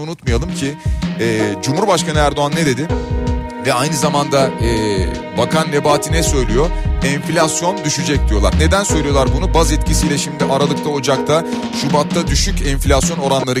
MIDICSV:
0, 0, Header, 1, 5, 480
1, 0, Start_track
1, 0, Tempo, 750000
1, 174, Time_signature, 4, 2, 24, 8
1, 8600, End_track
2, 0, Start_track
2, 0, Title_t, "Upright piano"
2, 0, Program_c, 0, 0
2, 305, Control_c, 0, 64, 127
2, 892, Note_on_c, 0, 63, 66
2, 901, Note_on_c, 0, 66, 61
2, 911, Note_on_c, 0, 70, 69
2, 1828, Note_off_c, 0, 63, 0
2, 1832, Note_off_c, 0, 66, 0
2, 1837, Note_off_c, 0, 70, 0
2, 1851, Note_on_c, 0, 59, 85
2, 1861, Note_on_c, 0, 68, 71
2, 1870, Note_on_c, 0, 70, 85
2, 2103, Control_c, 0, 64, 0
2, 2195, Control_c, 0, 64, 127
2, 2787, Note_off_c, 0, 59, 0
2, 2792, Note_off_c, 0, 68, 0
2, 2796, Note_off_c, 0, 70, 0
2, 2810, Note_on_c, 0, 59, 72
2, 2820, Note_on_c, 0, 68, 65
2, 2828, Note_on_c, 0, 70, 75
2, 3747, Note_off_c, 0, 59, 0
2, 3751, Note_off_c, 0, 68, 0
2, 3755, Note_off_c, 0, 70, 0
2, 3767, Note_on_c, 0, 63, 85
2, 3777, Note_on_c, 0, 66, 74
2, 3788, Note_on_c, 0, 68, 87
2, 4023, Control_c, 0, 64, 0
2, 4119, Control_c, 0, 64, 127
2, 4705, Note_off_c, 0, 63, 0
2, 4710, Note_off_c, 0, 66, 0
2, 4715, Note_off_c, 0, 68, 0
2, 4731, Note_on_c, 0, 63, 72
2, 4743, Note_on_c, 0, 66, 67
2, 4750, Note_on_c, 0, 70, 78
2, 5667, Note_off_c, 0, 63, 0
2, 5673, Note_off_c, 0, 66, 0
2, 5677, Note_off_c, 0, 70, 0
2, 5689, Note_on_c, 0, 59, 91
2, 5700, Note_on_c, 0, 68, 77
2, 5710, Note_on_c, 0, 70, 90
2, 5942, Control_c, 0, 64, 0
2, 6071, Control_c, 0, 64, 127
2, 6626, Note_off_c, 0, 59, 0
2, 6631, Note_off_c, 0, 68, 0
2, 6636, Note_off_c, 0, 70, 0
2, 6657, Note_on_c, 0, 59, 75
2, 6662, Note_on_c, 0, 68, 68
2, 6667, Note_on_c, 0, 70, 81
2, 7114, Note_off_c, 0, 59, 0
2, 7117, Note_off_c, 0, 68, 0
2, 7119, Note_off_c, 0, 70, 0
2, 7131, Note_on_c, 0, 59, 69
2, 7141, Note_on_c, 0, 68, 66
2, 7149, Note_on_c, 0, 70, 80
2, 7840, Note_off_c, 0, 59, 0
2, 7845, Note_off_c, 0, 68, 0
2, 7849, Note_off_c, 0, 70, 0
2, 7862, Control_c, 0, 64, 0
2, 7989, Control_c, 0, 64, 127
2, 8573, Note_on_c, 0, 63, 71
2, 8600, Note_off_c, 0, 63, 0
2, 8600, End_track
3, 0, Start_track
3, 0, Title_t, "String section"
3, 0, Program_c, 1, 48
3, 174, Note_on_c, 1, 63, 68
3, 7865, Note_off_c, 1, 63, 0
3, 8600, End_track
4, 0, Start_track
4, 0, Title_t, "Analog synth bass"
4, 0, Program_c, 2, 38
4, 4016, Note_on_c, 2, 27, 96
4, 4363, Note_off_c, 2, 27, 0
4, 4389, Note_on_c, 2, 27, 88
4, 4482, Note_off_c, 2, 27, 0
4, 5218, Note_on_c, 2, 34, 96
4, 5431, Note_off_c, 2, 34, 0
4, 5463, Note_on_c, 2, 39, 92
4, 5576, Note_off_c, 2, 39, 0
4, 5937, Note_on_c, 2, 32, 89
4, 6283, Note_off_c, 2, 32, 0
4, 6315, Note_on_c, 2, 32, 91
4, 6405, Note_off_c, 2, 32, 0
4, 7858, Note_on_c, 2, 27, 100
4, 8204, Note_off_c, 2, 27, 0
4, 8230, Note_on_c, 2, 27, 92
4, 8323, Note_off_c, 2, 27, 0
4, 8600, End_track
5, 0, Start_track
5, 0, Title_t, "Drums"
5, 174, Note_on_c, 9, 36, 103
5, 174, Note_on_c, 9, 42, 81
5, 238, Note_off_c, 9, 36, 0
5, 238, Note_off_c, 9, 42, 0
5, 313, Note_on_c, 9, 38, 36
5, 377, Note_off_c, 9, 38, 0
5, 416, Note_on_c, 9, 42, 58
5, 480, Note_off_c, 9, 42, 0
5, 547, Note_on_c, 9, 36, 82
5, 611, Note_off_c, 9, 36, 0
5, 652, Note_on_c, 9, 42, 82
5, 657, Note_on_c, 9, 38, 100
5, 716, Note_off_c, 9, 42, 0
5, 721, Note_off_c, 9, 38, 0
5, 793, Note_on_c, 9, 38, 40
5, 857, Note_off_c, 9, 38, 0
5, 892, Note_on_c, 9, 42, 58
5, 956, Note_off_c, 9, 42, 0
5, 1133, Note_on_c, 9, 42, 68
5, 1197, Note_off_c, 9, 42, 0
5, 1272, Note_on_c, 9, 38, 42
5, 1336, Note_off_c, 9, 38, 0
5, 1373, Note_on_c, 9, 42, 58
5, 1374, Note_on_c, 9, 36, 76
5, 1437, Note_off_c, 9, 42, 0
5, 1438, Note_off_c, 9, 36, 0
5, 1613, Note_on_c, 9, 42, 82
5, 1617, Note_on_c, 9, 38, 99
5, 1677, Note_off_c, 9, 42, 0
5, 1681, Note_off_c, 9, 38, 0
5, 1853, Note_on_c, 9, 36, 74
5, 1854, Note_on_c, 9, 46, 68
5, 1917, Note_off_c, 9, 36, 0
5, 1918, Note_off_c, 9, 46, 0
5, 1987, Note_on_c, 9, 36, 78
5, 2051, Note_off_c, 9, 36, 0
5, 2093, Note_on_c, 9, 36, 98
5, 2093, Note_on_c, 9, 42, 85
5, 2157, Note_off_c, 9, 36, 0
5, 2157, Note_off_c, 9, 42, 0
5, 2335, Note_on_c, 9, 42, 60
5, 2399, Note_off_c, 9, 42, 0
5, 2471, Note_on_c, 9, 38, 44
5, 2535, Note_off_c, 9, 38, 0
5, 2571, Note_on_c, 9, 42, 81
5, 2575, Note_on_c, 9, 38, 102
5, 2635, Note_off_c, 9, 42, 0
5, 2639, Note_off_c, 9, 38, 0
5, 2703, Note_on_c, 9, 42, 37
5, 2767, Note_off_c, 9, 42, 0
5, 2810, Note_on_c, 9, 42, 55
5, 2814, Note_on_c, 9, 38, 44
5, 2874, Note_off_c, 9, 42, 0
5, 2878, Note_off_c, 9, 38, 0
5, 2945, Note_on_c, 9, 36, 77
5, 3009, Note_off_c, 9, 36, 0
5, 3051, Note_on_c, 9, 42, 66
5, 3115, Note_off_c, 9, 42, 0
5, 3185, Note_on_c, 9, 36, 86
5, 3249, Note_off_c, 9, 36, 0
5, 3293, Note_on_c, 9, 42, 58
5, 3357, Note_off_c, 9, 42, 0
5, 3430, Note_on_c, 9, 38, 34
5, 3494, Note_off_c, 9, 38, 0
5, 3531, Note_on_c, 9, 42, 76
5, 3535, Note_on_c, 9, 38, 111
5, 3595, Note_off_c, 9, 42, 0
5, 3599, Note_off_c, 9, 38, 0
5, 3771, Note_on_c, 9, 42, 57
5, 3835, Note_off_c, 9, 42, 0
5, 3905, Note_on_c, 9, 36, 83
5, 3969, Note_off_c, 9, 36, 0
5, 4011, Note_on_c, 9, 42, 84
5, 4012, Note_on_c, 9, 36, 108
5, 4075, Note_off_c, 9, 42, 0
5, 4076, Note_off_c, 9, 36, 0
5, 4149, Note_on_c, 9, 38, 37
5, 4213, Note_off_c, 9, 38, 0
5, 4250, Note_on_c, 9, 42, 65
5, 4314, Note_off_c, 9, 42, 0
5, 4385, Note_on_c, 9, 36, 87
5, 4449, Note_off_c, 9, 36, 0
5, 4491, Note_on_c, 9, 42, 77
5, 4495, Note_on_c, 9, 38, 105
5, 4555, Note_off_c, 9, 42, 0
5, 4559, Note_off_c, 9, 38, 0
5, 4630, Note_on_c, 9, 38, 42
5, 4694, Note_off_c, 9, 38, 0
5, 4732, Note_on_c, 9, 42, 56
5, 4796, Note_off_c, 9, 42, 0
5, 4974, Note_on_c, 9, 42, 71
5, 5038, Note_off_c, 9, 42, 0
5, 5111, Note_on_c, 9, 38, 47
5, 5175, Note_off_c, 9, 38, 0
5, 5214, Note_on_c, 9, 36, 86
5, 5214, Note_on_c, 9, 42, 58
5, 5278, Note_off_c, 9, 36, 0
5, 5278, Note_off_c, 9, 42, 0
5, 5452, Note_on_c, 9, 42, 81
5, 5457, Note_on_c, 9, 38, 107
5, 5516, Note_off_c, 9, 42, 0
5, 5521, Note_off_c, 9, 38, 0
5, 5693, Note_on_c, 9, 46, 71
5, 5694, Note_on_c, 9, 36, 79
5, 5757, Note_off_c, 9, 46, 0
5, 5758, Note_off_c, 9, 36, 0
5, 5827, Note_on_c, 9, 36, 83
5, 5891, Note_off_c, 9, 36, 0
5, 5932, Note_on_c, 9, 42, 84
5, 5934, Note_on_c, 9, 36, 100
5, 5996, Note_off_c, 9, 42, 0
5, 5998, Note_off_c, 9, 36, 0
5, 6173, Note_on_c, 9, 42, 62
5, 6237, Note_off_c, 9, 42, 0
5, 6311, Note_on_c, 9, 38, 47
5, 6375, Note_off_c, 9, 38, 0
5, 6413, Note_on_c, 9, 42, 85
5, 6417, Note_on_c, 9, 38, 109
5, 6477, Note_off_c, 9, 42, 0
5, 6481, Note_off_c, 9, 38, 0
5, 6547, Note_on_c, 9, 42, 40
5, 6611, Note_off_c, 9, 42, 0
5, 6654, Note_on_c, 9, 42, 70
5, 6658, Note_on_c, 9, 38, 89
5, 6718, Note_off_c, 9, 42, 0
5, 6722, Note_off_c, 9, 38, 0
5, 6789, Note_on_c, 9, 42, 69
5, 6793, Note_on_c, 9, 38, 87
5, 6853, Note_off_c, 9, 42, 0
5, 6857, Note_off_c, 9, 38, 0
5, 6895, Note_on_c, 9, 42, 76
5, 6959, Note_off_c, 9, 42, 0
5, 7135, Note_on_c, 9, 42, 74
5, 7199, Note_off_c, 9, 42, 0
5, 7373, Note_on_c, 9, 42, 62
5, 7378, Note_on_c, 9, 38, 84
5, 7437, Note_off_c, 9, 42, 0
5, 7439, Note_on_c, 9, 42, 65
5, 7442, Note_off_c, 9, 38, 0
5, 7444, Note_on_c, 9, 38, 79
5, 7503, Note_off_c, 9, 42, 0
5, 7506, Note_on_c, 9, 42, 65
5, 7508, Note_off_c, 9, 38, 0
5, 7510, Note_on_c, 9, 38, 86
5, 7560, Note_off_c, 9, 42, 0
5, 7560, Note_on_c, 9, 42, 62
5, 7564, Note_off_c, 9, 38, 0
5, 7564, Note_on_c, 9, 38, 86
5, 7613, Note_off_c, 9, 42, 0
5, 7613, Note_on_c, 9, 42, 68
5, 7617, Note_off_c, 9, 38, 0
5, 7617, Note_on_c, 9, 38, 94
5, 7677, Note_off_c, 9, 42, 0
5, 7681, Note_off_c, 9, 38, 0
5, 7746, Note_on_c, 9, 42, 68
5, 7751, Note_on_c, 9, 38, 91
5, 7810, Note_off_c, 9, 42, 0
5, 7815, Note_off_c, 9, 38, 0
5, 7854, Note_on_c, 9, 36, 113
5, 7854, Note_on_c, 9, 42, 84
5, 7918, Note_off_c, 9, 36, 0
5, 7918, Note_off_c, 9, 42, 0
5, 7993, Note_on_c, 9, 38, 38
5, 8057, Note_off_c, 9, 38, 0
5, 8093, Note_on_c, 9, 42, 65
5, 8157, Note_off_c, 9, 42, 0
5, 8228, Note_on_c, 9, 36, 88
5, 8292, Note_off_c, 9, 36, 0
5, 8333, Note_on_c, 9, 42, 89
5, 8338, Note_on_c, 9, 38, 111
5, 8397, Note_off_c, 9, 42, 0
5, 8402, Note_off_c, 9, 38, 0
5, 8472, Note_on_c, 9, 38, 45
5, 8536, Note_off_c, 9, 38, 0
5, 8573, Note_on_c, 9, 42, 61
5, 8600, Note_off_c, 9, 42, 0
5, 8600, End_track
0, 0, End_of_file